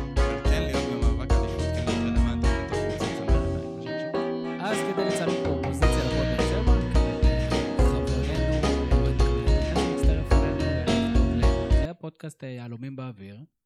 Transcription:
Already playing: fingered electric bass C#3, tonewheel organ C#3 B3 F4, clean electric guitar B3
0.16 reed electric piano B3 F4 G#4 C#5, horn section B3 C#4 F4, clean electric guitar C#4, kick, closed hi-hat, tambourine
0.45 fingered electric bass C#2, reed electric piano B3 F4 G#4 C#5, clean electric guitar D#4, kick, closed hi-hat, tambourine
0.73 reed electric piano B3 F4 G#4 C#5, clean electric guitar C#4, snare, closed hi-hat, tambourine
1.02 fingered electric bass D#2, kick, closed hi-hat, tambourine
1.16 fingered electric bass G1
1.30 fingered electric bass F#1, tonewheel organ E3 A#3 F#4, reed electric piano A#3 E4 F#4 C#5, kick, closed hi-hat, tambourine
1.46 snare
1.58 fingered electric bass E1, clean electric guitar D#4, closed hi-hat, tambourine
1.74 snare, closed hi-hat
1.86 fingered electric bass F#1, reed electric piano A#3 E4 F#4 D#5, clean electric guitar A#3, horn section A#3 C#4 E4, snare, closed hi-hat, tambourine
2.16 fingered electric bass E1, horn section A#3 C#4 E4, kick, closed hi-hat, tambourine
2.43 reed electric piano A#3 E4 F#4 C#5, horn section A#3 C#4 E4, clean electric guitar C#4, kick, closed hi-hat, tambourine
2.71 fingered electric bass F#1, reed electric piano A#3 E4 F#4 G#4, clean electric guitar D#4, closed hi-hat, tambourine
2.88 snare
3.00 reed electric piano A#3 E4 F#4 C#5, clean electric guitar C#4, snare, closed hi-hat, tambourine
3.28 fingered electric bass E1, reed electric piano B3 E4 G4 B4, tonewheel organ C#4 G4, kick, open hi-hat, tambourine
3.35 reed electric piano C#5
3.43 fingered electric bass F1
3.86 clean electric guitar D#4
4.14 reed electric piano B3 E4 G4 C#5, clean electric guitar B3, horn section C#4 E4 G4
4.43 horn section C#4 E4 G4
4.70 reed electric piano B3 E4 G4 C#5, horn section C#4 E4 G4, clean electric guitar C#4, snare
4.97 reed electric piano B3 E4 G4 E5, clean electric guitar D#4
5.09 snare
5.26 reed electric piano B3 E4 G4 C#5, clean electric guitar C#4, snare
5.45 floor tom
5.63 floor tom
5.81 fingered electric bass B1, tonewheel organ D#3 B3 A#4, reed electric piano B3 D#4 F#4 A#4 D#5, kick, crash, tambourine
5.97 snare
6.10 fingered electric bass A#1, clean electric guitar D#4, ride, tambourine
6.38 fingered electric bass B1, reed electric piano B3 D#4 F#4 A#4 D#5, clean electric guitar B3, snare, ride, tambourine
6.67 fingered electric bass A#1, reed electric piano B3 D#4 F#4 A#4 C#5, kick, ride, tambourine
6.81 ride
6.94 reed electric piano B3 D#4 F#4 A#4 D#5, clean electric guitar C#4, kick, ride, tambourine
7.23 fingered electric bass B1, clean electric guitar D#4, kick, ride, tambourine
7.38 snare
7.50 reed electric piano B3 D#4 F#4 A#4 D#5, clean electric guitar C#4, snare, ride, tambourine
7.79 fingered electric bass C#2, tonewheel organ C#3 F4, reed electric piano B3 C#4 F4 G#4 C5, kick, ride, tambourine
7.85 reed electric piano C#5
7.93 fingered electric bass D2
8.07 fingered electric bass C#2, ride, tambourine
8.22 snare
8.35 fingered electric bass B1, clean electric guitar D#4, ride, tambourine
8.51 snare
8.63 fingered electric bass C#2, clean electric guitar B3, reed electric piano B3 C#4 F4 G#4 D#5, snare, ride, tambourine
8.91 fingered electric bass B1, reed electric piano B3 C#4 F4 G#4 C#5, kick, ride, tambourine
9.06 ride
9.19 reed electric piano B3 C#4 F4 G#4 C#5, clean electric guitar C#4, kick, ride, tambourine
9.47 fingered electric bass C#2, clean electric guitar D#4, kick, ride, tambourine
9.62 snare, ride
9.76 reed electric piano B3 C#4 F4 G#4 C#5, clean electric guitar C#4, snare, ride, tambourine
10.03 fingered electric bass D#2, kick, ride, tambourine
10.18 fingered electric bass G1
10.29 fingered electric bass F#1, tonewheel organ A#3 E4 F#4, reed electric piano A#3 C#4 E4 F#4 C#5, kick, ride, tambourine
10.59 fingered electric bass E1, clean electric guitar D#4, ride, tambourine
10.87 fingered electric bass F#1, clean electric guitar A#3, reed electric piano A#3 C#4 E4 F#4 E5, snare, ride, tambourine
11.15 fingered electric bass E1, reed electric piano A#3 C#4 E4 F#4 C#5, kick, ride, tambourine
11.42 reed electric piano A#3 C#4 E4 F#4 C#5, clean electric guitar C#4, kick, ride, tambourine
11.70 fingered electric bass F#1, clean electric guitar D#4, kick, ride, tambourine

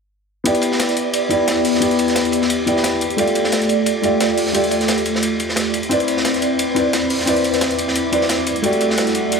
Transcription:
0.44 grand piano B3 E4 G4 D5, analog synth pad B3 E4 G4 D5, closed hi-hat, ride
0.54 closed hi-hat, ride
0.61 closed hi-hat, ride
0.72 snare
0.80 snare, closed hi-hat, ride
0.89 snare, closed hi-hat
0.97 closed hi-hat, ride
1.13 closed hi-hat, ride
1.29 grand piano B3 E4 G4 D5, closed hi-hat, ride
1.48 snare, closed hi-hat, ride
1.57 ride
1.65 closed hi-hat, open hi-hat
1.75 snare
1.80 grand piano B3 E4 G4 D5, closed hi-hat, ride
1.91 closed hi-hat
1.99 closed hi-hat, ride
2.08 snare, closed hi-hat
2.16 snare, closed hi-hat, ride
2.25 closed hi-hat
2.32 closed hi-hat, ride
2.42 snare
2.50 closed hi-hat, ride
2.66 grand piano B3 E4 G4 D5, closed hi-hat, ride
2.77 snare
2.84 snare, closed hi-hat, ride
3.01 analog synth pad A3 F4 D5, closed hi-hat, ride
3.10 closed hi-hat
3.16 grand piano A3 F4 G4 D5, closed hi-hat, ride
3.28 closed hi-hat, ride
3.35 closed hi-hat, ride
3.44 snare
3.52 snare, closed hi-hat, ride
3.62 snare, closed hi-hat
3.69 closed hi-hat, ride
3.86 closed hi-hat, ride
4.02 grand piano A3 F4 G4 D5, closed hi-hat, ride
4.20 snare, closed hi-hat, ride
4.30 ride
4.37 closed hi-hat, open hi-hat
4.47 snare
4.53 grand piano A3 F4 G4 D5, closed hi-hat, ride
4.64 closed hi-hat
4.71 closed hi-hat, ride
4.81 snare, closed hi-hat
4.88 snare, closed hi-hat, ride
4.98 closed hi-hat
5.06 closed hi-hat, ride
5.15 snare
5.23 closed hi-hat, ride
5.40 closed hi-hat, ride
5.49 snare
5.56 snare, closed hi-hat, ride
5.74 analog synth pad C4 E4 B4 D5, closed hi-hat, ride
5.83 closed hi-hat
5.89 grand piano C4 E4 B4 D5, closed hi-hat, ride
6.00 closed hi-hat, ride
6.08 closed hi-hat, ride
6.17 snare
6.24 snare, closed hi-hat, ride
6.34 snare, closed hi-hat
6.42 closed hi-hat, ride
6.59 closed hi-hat, ride
6.75 grand piano C4 E4 B4 D5, closed hi-hat, ride
6.93 snare, closed hi-hat, ride
7.02 ride
7.10 closed hi-hat, open hi-hat
7.19 snare
7.26 grand piano C4 E4 B4 D5, closed hi-hat, ride
7.37 closed hi-hat
7.44 closed hi-hat, ride
7.53 snare, closed hi-hat
7.61 snare, closed hi-hat, ride
7.71 closed hi-hat
7.79 closed hi-hat, ride
7.88 snare
7.95 closed hi-hat, ride
8.12 grand piano C4 E4 B4 D5, closed hi-hat, ride
8.21 snare
8.29 snare, closed hi-hat, ride
8.47 analog synth pad G3 A3 F#5, closed hi-hat, ride
8.56 closed hi-hat
8.62 grand piano A3 F#4 G4 D5, closed hi-hat, ride
8.72 closed hi-hat, ride
8.81 closed hi-hat, ride
8.90 snare
8.98 snare, closed hi-hat, ride
9.07 snare, closed hi-hat
9.14 closed hi-hat, ride
9.32 closed hi-hat, ride

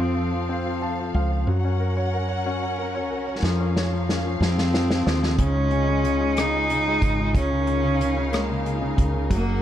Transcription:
Already playing: fretless electric bass F2, cello C4, string section C4 F4 A4 F5
0.00 grand piano F3
0.17 grand piano F3
0.33 grand piano F3
0.49 grand piano C4
0.66 grand piano F3
0.82 grand piano F3 A5
0.99 grand piano F3
1.14 fretless electric bass C#2, grand piano F3 F5
1.31 grand piano F3
1.46 fretless electric bass F#2, grand piano F#3, string section C#4 F#4 A#4 F#5
1.64 grand piano C#4
1.80 grand piano A#4
1.97 grand piano C#5
2.13 grand piano A#4
2.29 grand piano C#5
2.46 grand piano C#4
2.62 grand piano C#5
2.78 grand piano A#4
2.95 grand piano C#5
3.10 fretless electric bass C2, grand piano A#4
3.27 grand piano C#5
3.42 fretless electric bass F2, grand piano F3, string section F4 F5, snare
3.60 grand piano C#4
3.76 grand piano C#5, snare
3.93 grand piano F3
4.09 grand piano C#4, snare
4.25 grand piano F3
4.40 fretless electric bass F2, grand piano F3, string section C4 F4 A4, cello C4, snare
4.58 grand piano F3, snare
4.74 grand piano F3, snare
4.90 grand piano F3, snare
5.06 fretless electric bass D#2, grand piano F3, snare
5.23 grand piano F3, snare
5.38 fretless electric bass C#2, grand piano C#3, string section D#4 G#4 D#5, kick, closed hi-hat
5.42 cello C#4
5.57 grand piano G#3
5.71 grand piano C#3, closed hi-hat
5.88 grand piano G#3
6.04 grand piano C#3, closed hi-hat
6.21 grand piano G#3
6.37 grand piano C#3, cello D#4, cross-stick, closed hi-hat
6.54 grand piano G#3
6.70 grand piano C#3, closed hi-hat
6.88 grand piano G#3
7.02 fretless electric bass G#1, grand piano C#3, kick, closed hi-hat
7.20 grand piano G#3
7.34 fretless electric bass C#2, grand piano C#3, cello C#4, string section A#4 F5, kick, closed hi-hat
7.51 grand piano C#3
7.67 grand piano C#3, closed hi-hat
7.84 grand piano C#3
8.01 grand piano C#3, closed hi-hat
8.17 grand piano C#3
8.33 cello G#3, grand piano A#3, cross-stick, closed hi-hat
8.50 grand piano C#3
8.65 grand piano C#3, closed hi-hat
8.81 grand piano C#3
8.97 fretless electric bass C#2, grand piano C#3, kick, closed hi-hat
9.14 grand piano C#3
9.30 fretless electric bass F#1, grand piano F#3, string section G#4 F#5, kick, closed hi-hat
9.34 cello A#3
9.47 grand piano F#3

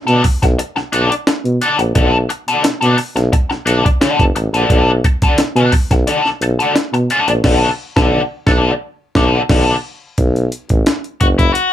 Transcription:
0.07 tuba B2, overdriven electric guitar D4 F#4 A4, closed hi-hat
0.23 muted overdriven electric guitar stroke, kick, open hi-hat
0.42 tuba B1, muted overdriven electric guitar stroke, kick, snare, closed hi-hat
0.59 muted overdriven electric guitar stroke, closed hi-hat
0.76 tuba B1, muted overdriven electric guitar stroke, snare
0.92 tuba B1, overdriven electric guitar D4 F#4 A4, closed hi-hat
1.10 muted overdriven electric guitar stroke, closed hi-hat
1.27 muted overdriven electric guitar stroke, snare, closed hi-hat
1.44 tuba B2, closed hi-hat
1.62 overdriven electric guitar D4 F#4 A4, closed hi-hat
1.79 tuba A#1, muted overdriven electric guitar stroke, closed hi-hat
1.95 tuba B1, overdriven electric guitar D4 F#4 A4, kick, closed hi-hat
2.29 muted overdriven electric guitar stroke, closed hi-hat
2.47 tuba B2, overdriven electric guitar D4 F#4 A4, closed hi-hat
2.63 tuba B2, muted overdriven electric guitar stroke, snare, closed hi-hat
2.81 tuba B2, overdriven electric guitar D4 F#4 A4, closed hi-hat
2.98 muted overdriven electric guitar stroke, open hi-hat
3.16 tuba B1, muted overdriven electric guitar stroke, snare, closed hi-hat
3.32 muted overdriven electric guitar stroke, kick, closed hi-hat
3.50 tuba B1, muted overdriven electric guitar stroke, snare
3.66 tuba B1, overdriven electric guitar D4 F#4 A4, closed hi-hat
3.85 muted overdriven electric guitar stroke, kick, closed hi-hat
4.01 overdriven electric guitar D4 F#4 A4, snare, closed hi-hat
4.19 tuba F#1, kick, closed hi-hat
4.35 tuba A1, muted overdriven electric guitar stroke, closed hi-hat
4.52 tuba A#1, overdriven electric guitar D4 F#4 A4, closed hi-hat
4.70 tuba B1, overdriven electric guitar D4 F#4 A4, kick, closed hi-hat
5.04 muted overdriven electric guitar stroke, kick, closed hi-hat
5.22 tuba B2, overdriven electric guitar D4 F#4 A4, kick, closed hi-hat
5.38 tuba B2, muted overdriven electric guitar stroke, snare, closed hi-hat
5.56 tuba B2, overdriven electric guitar D4 F#4 A4, closed hi-hat
5.72 muted overdriven electric guitar stroke, kick, open hi-hat
5.91 tuba B1, muted overdriven electric guitar stroke, kick, snare, closed hi-hat
6.07 overdriven electric guitar D4 F#4 A4, closed hi-hat
6.25 tuba B1, snare
6.41 tuba B1, muted overdriven electric guitar stroke, closed hi-hat
6.59 overdriven electric guitar D4 F#4 A4, closed hi-hat
6.76 snare, closed hi-hat
6.93 tuba B2, muted overdriven electric guitar stroke, closed hi-hat
7.10 overdriven electric guitar D4 F#4 A4, closed hi-hat
7.27 tuba A#1, muted overdriven electric guitar stroke, closed hi-hat
7.44 tuba B1, overdriven electric guitar D4 F#4 A4, kick, snare, crash
7.96 tuba B1, overdriven electric guitar D4 F#4 A4, kick, snare
8.46 tuba B1, overdriven electric guitar D4 F#4 A4, kick, snare
9.15 tuba B1, overdriven electric guitar D4 F#4 A4, kick, snare
9.49 tuba B1, overdriven electric guitar D4 F#4 A4, kick, snare, crash
10.18 tuba B1, kick, closed hi-hat
10.36 closed hi-hat
10.52 closed hi-hat
10.69 tuba A1, kick, closed hi-hat
10.86 snare, closed hi-hat
11.04 closed hi-hat
11.21 tuba F#1, overdriven electric guitar F#4, kick, closed hi-hat
11.38 overdriven electric guitar E4, kick, closed hi-hat
11.54 overdriven electric guitar F#4, closed hi-hat

